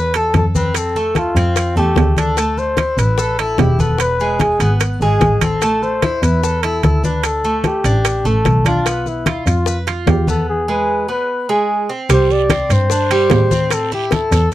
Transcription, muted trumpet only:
0.00 0.18 B4 loud
0.17 0.36 A4 loud
0.37 0.46 A4 medium
0.56 0.79 B4 medium
0.77 1.20 A4 medium
1.18 1.77 F4 loud
1.78 2.20 G4 loud
2.19 2.60 A4 medium
2.58 3.00 C5 loud
2.99 3.41 B4 medium
3.40 3.61 A4 medium
3.59 3.82 G4 medium
3.80 4.00 A4 medium
4.00 4.43 B4 loud
4.41 4.74 G#4 medium
5.03 5.45 G#4 medium
5.43 5.84 A4 medium
5.83 6.24 C5 medium
6.23 6.64 B4 medium
6.63 6.83 A4 medium
6.84 7.02 A4 medium
7.05 7.27 B4 medium
7.25 7.65 A4 loud
7.67 8.28 G4 medium
8.27 8.67 A4 medium
8.68 9.09 F4 medium
9.08 9.47 E4 medium
9.47 9.78 F4 medium
10.09 10.27 G4 medium
10.29 10.47 A4 medium
10.49 10.71 G#4 medium
10.70 11.09 B4 medium
11.10 11.52 B4 medium
11.50 11.90 G#4 medium
12.13 12.33 C5 medium
12.32 12.74 D5 medium
12.73 13.75 C5 loud
13.73 13.93 A4 loud
13.93 14.15 G4 medium
14.13 14.54 A4 loud

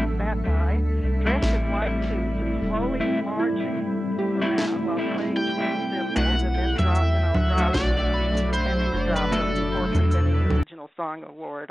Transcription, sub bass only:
0.00 0.43 A1 loud
0.47 1.00 D2 medium
1.03 1.38 C2 medium
1.42 2.58 A1 medium
2.61 3.00 E1 medium
6.16 6.74 B1 loud
6.79 7.32 E2 medium
7.35 7.70 D2 medium
7.74 8.89 B1 medium
8.93 9.90 F#1 medium
9.94 10.47 E2 medium
10.50 10.63 D2 medium

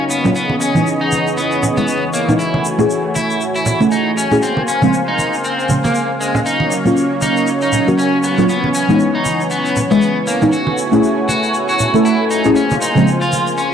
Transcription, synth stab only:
0.00 0.21 F#3 medium
0.00 0.21 A#3 medium
0.00 0.22 C#4 medium
0.00 0.22 F#4 loud
0.24 0.34 F#3 medium
0.24 0.34 A#3 medium
0.24 0.35 C#4 medium
0.24 0.35 F4 loud
0.75 1.73 E3 medium
0.75 1.74 G#3 medium
0.75 1.74 B3 medium
0.75 1.75 D#4 loud
1.77 2.25 E3 medium
1.77 2.25 G#3 medium
1.77 2.25 B3 medium
1.77 2.25 E4 loud
2.28 2.38 E3 medium
2.28 2.38 G#3 medium
2.28 2.38 B3 medium
2.28 2.38 D#4 loud
2.78 3.77 A3 medium
2.78 3.77 C#4 medium
2.78 3.78 E4 medium
2.78 3.78 G#4 loud
3.80 4.28 A3 medium
3.80 4.28 C#4 medium
3.80 4.28 E4 medium
3.80 4.28 A4 loud
4.31 4.41 A3 medium
4.31 4.41 C#4 medium
4.31 4.41 E4 medium
4.31 4.42 G#4 loud
4.82 5.67 C#3 medium
4.82 5.67 F3 medium
4.82 5.68 G#3 medium
4.82 5.68 C4 loud
5.69 6.44 C#3 medium
5.69 6.44 F3 medium
5.69 6.45 G#3 medium
5.69 6.45 C#4 medium
6.85 7.84 F#3 medium
6.85 7.84 A#3 medium
6.85 7.84 C#4 medium
6.85 7.85 F4 loud
7.87 8.35 F#3 medium
7.87 8.35 A#3 medium
7.87 8.35 C#4 medium
7.87 8.35 F#4 loud
8.38 8.48 F#3 medium
8.38 8.48 A#3 medium
8.38 8.48 C#4 medium
8.38 8.48 F4 loud
8.88 9.87 E3 medium
8.88 9.87 G#3 medium
8.88 9.88 B3 medium
8.88 9.88 D#4 loud
9.90 10.38 E3 medium
9.90 10.38 G#3 medium
9.90 10.38 B3 medium
9.90 10.39 E4 loud
10.41 10.51 E3 medium
10.41 10.51 G#3 medium
10.41 10.52 B3 medium
10.41 10.52 D#4 loud
10.92 11.90 A3 medium
10.92 11.91 C#4 medium
10.92 11.91 E4 medium
10.92 11.91 G#4 loud
11.94 12.42 A3 medium
11.94 12.42 C#4 medium
11.94 12.42 E4 medium
11.94 12.42 A4 loud
12.45 12.55 A3 medium
12.45 12.55 C#4 medium
12.45 12.55 E4 medium
12.45 12.55 G#4 loud
12.95 13.74 C#3 medium
12.95 13.74 F3 medium
12.95 13.74 G#3 medium
12.95 13.74 C4 loud

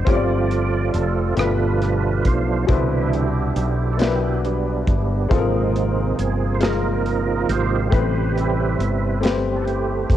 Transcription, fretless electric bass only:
0.07 0.90 G1 medium
0.94 1.34 F1 medium
1.37 2.21 G1 medium
2.26 2.66 B1 medium
2.69 3.52 C2 medium
3.56 4.83 B1 medium
4.88 5.27 G1 medium
5.31 6.14 G#1 medium
6.19 7.45 G1 medium
7.49 7.89 G#1 medium
7.92 8.75 A1 medium
8.79 10.05 G1 medium
10.10 10.17 F#1 medium

